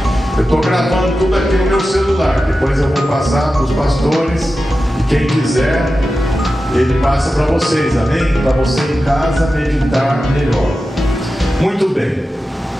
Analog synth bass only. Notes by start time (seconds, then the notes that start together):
0.04 B1
0.49 B1
0.63 B2
0.92 A1
1.37 C#2
1.50 A1
1.66 F#1
1.95 C#2
2.09 D#2
2.24 E2
2.38 D#2
2.82 D#2
3.25 C#2
3.54 F#1
3.83 A#1
4.28 C#2
4.41 F1
4.57 F#1
4.71 B1
5.15 B1
5.29 B2
5.58 A1
6.32 C#2
6.45 A1
6.74 E2
7.03 D#2
7.48 D#2
7.91 C#2
8.20 F#1
8.49 A#1
8.93 C#2
9.07 F1
9.23 F#1
9.36 B1
9.81 B1
9.95 B2
10.24 A1
10.53 A1
10.97 A1
11.40 C#2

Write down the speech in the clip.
Eu estou gravando tudo aqui no meu celular. Depois eu vou passar para os pastores. E quem quiser, ele passa para vocês, amém? Para você em casa meditar melhor. Muito bem.